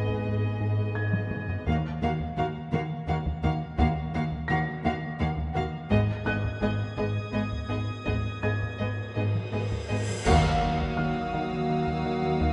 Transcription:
Already playing: double bass section G#1, analog synth bass G#2, cello section G#2, viola section B3, violin section G#4 D#5
0.08 taiko
0.26 analog synth bass G#2
0.61 analog synth bass G#2
0.95 analog synth bass G#2, felt piano G#6
1.13 taiko mid
1.31 analog synth bass G#2, taiko low-mid
1.49 taiko low
1.66 double bass section D#2, cello section D#2, analog synth bass D#3, timpani D#3, viola section A#3, violin section F#4 F5, taiko
2.01 double bass section D#2, cello section D#2, analog synth bass D#3, viola section A#3, violin section F#4 F5
2.20 taiko
2.37 double bass section D#2, cello section D#2, analog synth bass D#3, viola section A#3, violin section F#4 F5
2.72 double bass section D#2, cello section D#2, analog synth bass D#3, viola section A#3, violin section F#4 F5
3.07 double bass section D#2, cello section D#2, analog synth bass D#3, viola section A#3, violin section F#4 F5
3.26 taiko
3.42 double bass section D#2, cello section D#2, analog synth bass D#3, viola section A#3, violin section F#4 F5
3.78 double bass section D#2, cello section D#2, analog synth bass D#3, viola section A#3, violin section F#4 F5, taiko
4.14 double bass section D#2, cello section D#2, analog synth bass D#3, viola section A#3, violin section F#4 F5
4.32 taiko
4.48 double bass section D#2, cello section D#2, analog synth bass D#3, viola section A#3, violin section F#4 F5, felt piano A#6
4.84 double bass section D#2, cello section D#2, analog synth bass D#3, viola section A#3, violin section F#4 F5
5.19 double bass section D#2, cello section D#2, analog synth bass D#3, viola section A#3, violin section F#4 F5
5.37 taiko
5.55 cello section D#2, double bass section D#2, analog synth bass D#3, viola section A#3, violin section F#4 F5
5.90 double bass section G#1, analog synth bass G#2, cello section G#2, viola section B3, violin section G#4 D#5 D#6 G#6, taiko
6.25 double bass section G#1, cello section G#2, analog synth bass G#2, viola section B3, violin section G#4 D#5, felt piano F#6
6.45 taiko
6.61 double bass section G#1, cello section G#2, analog synth bass G#2, viola section B3, violin section G#4 D#5
6.97 double bass section G#1, cello section G#2, analog synth bass G#2, viola section B3, violin section G#4 D#5
7.33 double bass section G#1, analog synth bass G#2, cello section G#2, viola section B3, violin section G#4 D#5
7.52 taiko
7.69 double bass section G#1, analog synth bass G#2, cello section G#2, viola section B3, violin section G#4 D#5
8.05 double bass section G#1, analog synth bass G#2, cello section G#2, viola section B3, violin section G#4 D#5, taiko, cymbal swell
8.42 double bass section G#1, cello section G#2, analog synth bass G#2, viola section B3, violin section G#4 D#5, felt piano G#6
8.62 taiko
8.78 double bass section G#1, cello section G#2, analog synth bass G#2, viola section B3, violin section G#4 D#5
9.15 double bass section G#1, cello section G#2, analog synth bass G#2, viola section B3, violin section G#4 D#5
9.35 taiko mid
9.52 double bass section G#1, analog synth bass G#2, cello section G#2, viola section B3, violin section G#4 D#5
9.72 taiko
9.89 double bass section G#1, cello section G#2, analog synth bass G#2, viola section B3, violin section G#4 D#5
10.09 taiko mid
10.25 cello section D#2, double bass section D#2, timpani D#3, trombone section D#3 F#3, analog synth bass D#3, viola section A#3, french horn section A#3 F#4, violin section F#4 F5 D#6, concert bass drum, taiko, crash, impact
10.62 analog synth bass D#3
10.81 taiko
10.97 analog synth bass D#3, violin section E6, felt piano F6
11.34 analog synth bass D#3
11.52 taiko mid
11.70 analog synth bass D#3
11.87 taiko
12.06 analog synth bass D#3
12.23 taiko mid
12.40 analog synth bass D#3, taiko

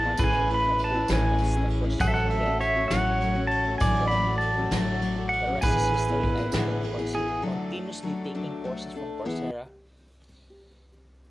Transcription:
Already playing: upright bass A1, pedal steel guitar A5
0.03 steel-string acoustic guitar E3 B3 E4 G#4
0.17 upright bass A1, steel-string acoustic guitar A3 C#4 E4 G#4, pedal steel guitar B4, kick, ride, tambourine
0.24 pedal steel guitar G#5
0.33 tambourine
0.48 steel-string acoustic guitar A3 C#4 E4 G#4, ride
0.54 pedal steel guitar B5
0.63 steel-string acoustic guitar C#4 E4 G#4
0.79 ride, tambourine
0.84 pedal steel guitar A5
0.93 steel-string acoustic guitar C#4 E4 G#4
1.08 upright bass A1, steel-string acoustic guitar A3 C#4 E4 G#4, snare, ride, tambourine
1.13 pedal steel guitar G#5
1.39 steel-string acoustic guitar A3 C#4 E4 G#4, ride, tambourine
1.55 steel-string acoustic guitar C#4 E4 G#4
1.70 ride
1.84 steel-string acoustic guitar C#4 E4 G#4
2.00 upright bass A1, steel-string acoustic guitar A2 E3 F#3 A3 C#4 F#4, pedal steel guitar A4 F#5, kick, ride, tambourine
2.08 pedal steel guitar E5
2.14 pedal steel guitar F#5, tambourine
2.30 steel-string acoustic guitar F#3 A3 C#4 F#4, pedal steel guitar E5, ride
2.45 steel-string acoustic guitar F#3 A3 C#4 F#4
2.60 pedal steel guitar C#5 E5, ride, tambourine
2.76 steel-string acoustic guitar F#3 A3 C#4 F#4
2.88 upright bass A1, steel-string acoustic guitar A2 E3 F#3, pedal steel guitar F#5, snare, ride, tambourine
2.92 steel-string acoustic guitar A3 C#4 F#4
3.21 steel-string acoustic guitar F#3 A3 C#4 F#4, ride, tambourine
3.35 steel-string acoustic guitar F#3 A3 C#4 F#4
3.47 pedal steel guitar A5, ride
3.65 steel-string acoustic guitar F#3 A3 C#4 F#4
3.78 upright bass A1, steel-string acoustic guitar A2 D3 F#3 A3 F#4, pedal steel guitar D5 G#5, kick, ride, tambourine
3.96 tambourine
4.08 steel-string acoustic guitar F#3, pedal steel guitar B5, ride
4.13 steel-string acoustic guitar A3 C#4 F#4
4.26 steel-string acoustic guitar F#3 A3 F#4
4.38 pedal steel guitar A5, ride, tambourine
4.57 steel-string acoustic guitar F#3 A3 C#4 F#4
4.71 upright bass A1, steel-string acoustic guitar A2 D3 F#3 A3 F#4, snare, ride, tambourine
5.01 steel-string acoustic guitar F#3 A3 C#4 F#4, ride, tambourine
5.16 steel-string acoustic guitar F#3 A3 F#4
5.29 pedal steel guitar F#5, ride
5.46 steel-string acoustic guitar F#3 A3 C#4 F#4
5.61 upright bass A1, steel-string acoustic guitar A2 D3 E3 B3 E4 G#4, pedal steel guitar B4 G#5, kick, ride, tambourine
5.92 steel-string acoustic guitar E3 B3 E4 G#4, ride
6.07 steel-string acoustic guitar E3 B3 E4 G#4
6.23 kick, ride
6.37 steel-string acoustic guitar E3 B3 E4 G#4, tambourine
6.52 upright bass A1, steel-string acoustic guitar A2 D3 E3 B3 E4 G#4, snare, ride, tambourine
6.82 steel-string acoustic guitar E3 B3 E4 G#4, ride
6.98 steel-string acoustic guitar E3 B3 E4 G#4, tambourine
7.14 pedal steel guitar G#4, ride
7.28 steel-string acoustic guitar E3 B3 E4 G#4
7.42 steel-string acoustic guitar D3 F#3 A3 D4 A4
7.73 steel-string acoustic guitar A3 D4 A4
8.03 steel-string acoustic guitar F#3 A3 D4 A4
8.35 steel-string acoustic guitar D3 F#3 A3 D4 A4
8.64 steel-string acoustic guitar F#3 A3 D4 A4
8.95 steel-string acoustic guitar A3 D4 A4
9.25 steel-string acoustic guitar E3 B3 E4 G#4

